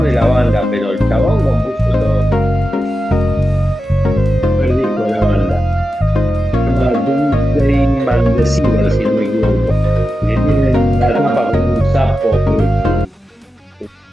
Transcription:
Already playing: fingered electric bass C#2, soft synth lead D#5
0.21 fingered electric bass G#1, synth pluck G#3 C4 D#4 C5, soft synth lead D#5
0.48 soft synth lead C5
0.62 synth pluck G#3 C4 D#4 C5
1.00 fingered electric bass A#1, synth pluck G#3 C4 D#4 C5
1.27 fingered electric bass G#1, soft synth lead D#5
1.79 fingered electric bass A#1, soft synth lead D#5
1.93 synth pluck G#3 C4 D#4 C5
2.05 fingered electric bass G#1
2.31 fingered electric bass F#1, synth pluck G#3 C#4 F#4 A#4, soft synth lead F5
2.73 synth pluck G#3 C#4 F#4 A#4
2.86 soft synth lead F5
3.11 fingered electric bass F1, synth pluck G#3 C#4 F#4 A#4, soft synth lead D#5
3.37 fingered electric bass F#1
3.71 soft synth lead D#5
3.79 soft synth lead C#5
3.90 fingered electric bass F#1
4.05 synth pluck G#3 C#4 F#4 A#4
4.16 fingered electric bass G#1, soft synth lead C5
4.43 fingered electric bass F1, synth pluck G#3 D#4 F4 C5
4.70 soft synth lead D#5
4.83 synth pluck G#3 D#4 F4 C5
4.96 soft synth lead F5
5.21 fingered electric bass G#1, synth pluck G#3 D#4 F4 C5, soft synth lead D#5
5.37 soft synth lead D#5
5.48 fingered electric bass F1, soft synth lead F5
6.01 fingered electric bass G#1, soft synth lead D#5
6.15 synth pluck G#3 D#4 F4 C5
6.27 fingered electric bass F1
6.53 fingered electric bass A#1, synth pluck A#3 C#4 F4 C#5, balafon A#4 C#5, soft synth lead F5
6.80 balafon C5 D#5
6.94 synth pluck A#3 C#4 F4 C#5, balafon C#5 F5
7.06 balafon A#4 C#5, soft synth lead F5
7.32 fingered electric bass G#1, synth pluck A#3 C#4 F4 C#5, balafon A#4 C#5, soft synth lead D#5
7.58 fingered electric bass A#1, soft synth lead C#5
7.73 balafon C#5 F5
8.00 balafon A#4 C#5
8.11 fingered electric bass A#1, balafon F4 A#4, soft synth lead C#5
8.26 synth pluck A#3 C#4 F4 C#5
8.37 fingered electric bass C#2, balafon F#4 A#4, soft synth lead D#5
8.64 fingered electric bass G#1, synth pluck G#3 C4 D#4 C5, balafon D#4 G#4
8.91 balafon F#4 A#4, soft synth lead C5
9.04 synth pluck G#3 C4 D#4 C5, balafon G#4 C5
9.17 balafon D#4 G#4
9.43 fingered electric bass A#1, synth pluck G#3 C4 D#4 C5, balafon F4 G#4
9.69 fingered electric bass G#1, soft synth lead D#5
9.84 balafon G#4 C5
9.96 balafon F#4 A#4
10.22 fingered electric bass A#1, soft synth lead D#5
10.36 synth pluck G#3 C4 D#4 C5
10.48 fingered electric bass G#1, balafon F4 G#4
10.74 fingered electric bass F#1, synth pluck G#3 C#4 F#4 A#4, balafon A#4 C#5, soft synth lead F5
11.01 balafon C5 D#5
11.15 synth pluck G#3 C#4 F#4 A#4, balafon C#5 F5
11.28 balafon A#4 C#5, soft synth lead F5
11.53 fingered electric bass F1, synth pluck G#3 C#4 F#4 A#4, balafon A#4 C#5, soft synth lead D#5
11.79 fingered electric bass F#1, soft synth lead C#5
11.94 balafon C#5 F5
12.21 balafon A#4 C#5
12.32 fingered electric bass F#1, balafon F#4 A#4, soft synth lead D#5
12.46 synth pluck G#3 C#4 F#4 A#4
12.58 fingered electric bass G#1, balafon F#4 A#4, soft synth lead F5
12.84 fingered electric bass F1, synth pluck G#3 D#4 F4 C5, balafon F4 G#4

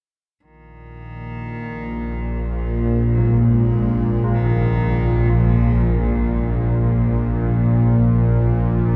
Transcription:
0.41 synth drone A#1 A#2, cello D#3
2.40 cello F3
3.14 church bells G#2, cello F#3
3.37 cello G#3
4.24 church bells F4
4.34 cello D#3
5.29 cello F3

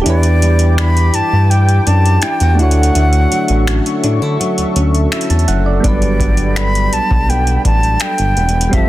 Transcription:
Already playing: nylon-string guitar A3 E4 G4
0.02 nylon-string guitar E3, synth keys D4 G4
0.06 analog synth bass E2, synth keys E4, analog synth pad G4 G5 D6, flute D5, closed hi-hat
0.10 synth keys B4
0.23 closed hi-hat
0.42 nylon-string guitar G3, closed hi-hat
0.59 closed hi-hat
0.78 nylon-string guitar D4, flute B5, finger snap, closed hi-hat
0.97 closed hi-hat
1.14 analog synth bass G2, flute A5, closed hi-hat
1.33 analog synth bass G2
1.50 flute G5, closed hi-hat
1.69 closed hi-hat
1.86 analog synth bass F#2, nylon-string guitar D4, flute A5, closed hi-hat
2.06 closed hi-hat
2.22 nylon-string guitar E4, flute G5, finger snap, closed hi-hat
2.40 analog synth bass E2, nylon-string guitar F#4, closed hi-hat
2.55 nylon-string guitar D3, synth keys A3 D4, analog synth pad F#4 A4 E5
2.59 analog synth bass D2, synth keys E4 F#4, flute F#5, analog synth pad C#6, closed hi-hat
2.63 synth keys C#5
2.71 closed hi-hat
2.83 closed hi-hat
2.95 analog synth bass D2, nylon-string guitar D3, closed hi-hat
3.13 closed hi-hat
3.31 nylon-string guitar F#3, closed hi-hat
3.48 analog synth bass A1, closed hi-hat
3.67 nylon-string guitar C#4, finger snap, closed hi-hat
3.86 closed hi-hat
4.04 analog synth bass A2, nylon-string guitar D4, closed hi-hat
4.22 analog synth bass D3, nylon-string guitar E4
4.40 nylon-string guitar F#3, closed hi-hat
4.58 analog synth bass D2, closed hi-hat
4.76 analog synth bass D2, nylon-string guitar C#4, closed hi-hat
4.95 closed hi-hat
5.12 nylon-string guitar E4, synth keys E5, finger snap, closed hi-hat
5.21 closed hi-hat
5.30 analog synth bass E2, synth keys A5, closed hi-hat
5.39 closed hi-hat
5.48 analog synth bass F#1, nylon-string guitar F#3, synth keys F#5, closed hi-hat
5.66 synth keys D5
5.80 analog synth bass G1, synth keys G3 B3 D4, kick, closed hi-hat
5.84 synth keys F#3 B4, nylon-string guitar G3, flute D5, analog synth pad D5 G5 B5
6.02 closed hi-hat
6.20 nylon-string guitar B3, kick, closed hi-hat
6.37 closed hi-hat
6.56 nylon-string guitar D4, flute B5, finger snap, closed hi-hat
6.75 closed hi-hat
6.93 analog synth bass B1, flute A5, closed hi-hat
7.11 analog synth bass B1, kick
7.29 nylon-string guitar B3, flute G5, closed hi-hat
7.47 closed hi-hat
7.65 analog synth bass A1, nylon-string guitar D4, flute A5, kick, closed hi-hat
7.83 closed hi-hat
8.00 flute G5, finger snap, closed hi-hat
8.18 analog synth bass G1, closed hi-hat
8.37 analog synth bass E1, nylon-string guitar B3, closed hi-hat
8.49 closed hi-hat
8.61 closed hi-hat
8.69 analog synth bass F1, analog synth pad F3 G5, nylon-string guitar F3, synth keys G3 C4, kick, closed hi-hat
8.73 synth keys F4 G4, flute E5, analog synth pad A5
8.77 synth keys A4

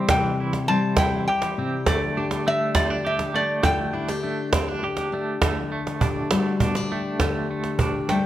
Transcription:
Already playing: steel-string acoustic guitar G3 E4, clean electric guitar C4 E4 G4, resonator guitar played with a steel bar E5
0.09 steel-string acoustic guitar C3, clean electric guitar E3, resonator guitar played with a steel bar G5, cajon bass, cajon slap
0.40 clean electric guitar E4
0.53 cajon slap
0.68 steel-string acoustic guitar G3, clean electric guitar C4, resonator guitar played with a steel bar A5, cajon slap
0.97 steel-string acoustic guitar E4, clean electric guitar E4, resonator guitar played with a steel bar G5, cajon bass, cajon slap
1.28 clean electric guitar G4, resonator guitar played with a steel bar G5
1.42 cajon slap
1.57 steel-string acoustic guitar C3, clean electric guitar C4, cajon slap
1.86 steel-string acoustic guitar D3, clean electric guitar A3, resonator guitar played with a steel bar D5, cajon bass, cajon slap
2.17 clean electric guitar D4, steel-string acoustic guitar G4
2.31 cajon slap
2.46 clean electric guitar A3, steel-string acoustic guitar D4, resonator guitar played with a steel bar E5, cajon slap
2.75 clean electric guitar C4, steel-string acoustic guitar G4, resonator guitar played with a steel bar D5, cajon bass, cajon slap
2.90 clean electric guitar D4
3.05 clean electric guitar G4, steel-string acoustic guitar G4, resonator guitar played with a steel bar E5
3.19 cajon slap
3.34 clean electric guitar A3, steel-string acoustic guitar D4, resonator guitar played with a steel bar D5, cajon slap
3.63 steel-string acoustic guitar D3, clean electric guitar A3, resonator guitar played with a steel bar G5, cajon bass, cajon slap
3.79 cajon slap
3.93 clean electric guitar D4, steel-string acoustic guitar E4
4.09 steel-string acoustic guitar G4, cajon slap
4.23 clean electric guitar A3, steel-string acoustic guitar D4
4.53 clean electric guitar C4, steel-string acoustic guitar G4, cajon bass, cajon slap
4.68 clean electric guitar D4
4.83 steel-string acoustic guitar G4, clean electric guitar G4
4.97 cajon slap
5.12 clean electric guitar A3, steel-string acoustic guitar D4
5.41 steel-string acoustic guitar D3, clean electric guitar A3, cajon bass, cajon slap
5.72 clean electric guitar A3
5.87 cajon slap
6.01 clean electric guitar D4, steel-string acoustic guitar G4, cajon bass
6.31 steel-string acoustic guitar G3 F#4, clean electric guitar A3, cajon slap
6.60 steel-string acoustic guitar B3, clean electric guitar D4, cajon bass
6.75 steel-string acoustic guitar D4, cajon slap
6.92 clean electric guitar A3, steel-string acoustic guitar G4
7.20 steel-string acoustic guitar D3, clean electric guitar A3, cajon bass, cajon slap
7.51 clean electric guitar A3
7.64 cajon slap
7.79 clean electric guitar D4, steel-string acoustic guitar G4, cajon bass
8.09 steel-string acoustic guitar G3, clean electric guitar A3, resonator guitar played with a steel bar G5, cajon slap

